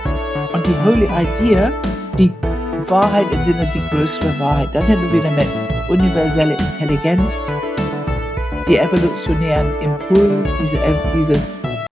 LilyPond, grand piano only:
\new Staff \with { instrumentName = "Grand piano" } { \time 4/4 \key d \major \tempo 4 = 101 <d' e' a'>8 r16 <d' e' a'>8. r8 <d' e' a'>4~ <d' e' a'>16 r8. | <b e' a'>8 r16 <b e' a'>4 r8. <b e' a'>4 r8 | <cis' e' a'>8 r16 <cis' e' a'>8. r8 <cis' e' a'>4~ <cis' e' a'>16 r8. | <d' e' a'>8 r16 <d' e' a'>4 r8. <d' e' a'>4 r8 |
<d' e' a'>8 r16 <d' e' a'>8. r8 <d' e' a'>4~ <d' e' a'>16 r8. | }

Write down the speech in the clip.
Und die Holy Idea, die Wahrheit im Sinne die größere Wahrheit, da sind wir wieder mit universelle Intelligenz, die evolutionären Impuls, diese, diese